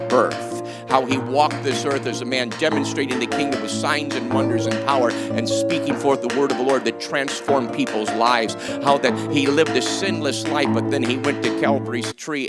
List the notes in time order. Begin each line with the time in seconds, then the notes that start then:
Already playing: A#2 F3 A#3 D4 F4 C#5
0.10 A#3 D4 F4, clap
0.31 A#2 F3 A#3 D4 F4 D5, clap
0.50 F3 A#3 D4 F4
0.70 muted nylon-string guitar stroke
0.89 A#4, clap
1.10 A#2, muted nylon-string guitar stroke, clap
1.33 D4
1.37 F3 A#3 D4 F4
1.42 F3 A#3 D4 F4
1.46 F3 A#3 D4 F4
1.51 A#2 F3 A#3 D4 F4, clap
1.71 A#3 D4 F4, clap
1.91 A#2 F3 A#3 D4 F4, clap
2.11 F3 A#3 D4 F4 A#4
2.31 F4, muted nylon-string guitar stroke
2.52 A#4, clap
2.71 A2 E3 A3 C#4 E4 A4, clap
2.91 A#4
3.11 E3 A3 C#4 E4 A4, clap
3.30 A3 C#4 E4 F5, clap
3.51 E5, muted nylon-string guitar stroke, clap
3.71 A2
4.11 A3 C#4 E4, clap
4.30 A2 E3 A3 C#4 E4 D5
4.38 C#5 D5
4.51 C#5
4.59 A#4
4.65 C#5
4.70 E3 A3 C#4 E4, clap
4.89 A3 C#4 E4 E5, clap
5.11 muted nylon-string guitar stroke, clap
5.29 A2 D5
5.50 C#5
5.69 A3 C#4 E4, clap
5.89 A#2 F3 A#3 D4 F4 A#4
6.09 A#3 D4 F4 C#5
6.29 F3 A#3 D4 F4 A#4, clap
6.48 A#3 D4 F4 G5, clap
6.69 F5, muted nylon-string guitar stroke, clap
6.88 F3 A#4
7.09 A#4
7.28 A#3 D4 F4 A#4, clap
7.48 A#2 F3 A#3 D4 F4 E5
7.68 A#3 D4 F4 D5
7.87 F3 A#3 D4 F4 A#4, clap
8.07 A#3 D4 F4 F5, clap
8.27 muted nylon-string guitar stroke, clap
8.47 F3 E5
8.68 C#4 D5
8.87 A#3 D4 F4, clap
9.07 A2 E3 A3 C#4 E4 A4
9.27 A3 C#4 E4 A#4
9.46 A4, muted nylon-string guitar stroke, clap
9.66 A3 C#4 E4 F5, clap
9.86 A2 E3 A3 C#4 E4, clap
10.01 E5
10.06 A2 A3 C#4 E4
10.14 D5
10.25 C#5, muted nylon-string guitar stroke
10.44 A3 C#4 E4 D5, clap
10.64 A2 E3 A3 C#4 E4 C#5
10.85 A3 C#4 E4 A4
11.05 A4, muted nylon-string guitar stroke, clap
11.24 A3 C#4 E4 A4, clap
11.44 A2 E3 A3 C#4 E4, clap
11.64 A2 A3 C#4 E4
11.84 A4, muted nylon-string guitar stroke
12.04 A3 C#4 E4, clap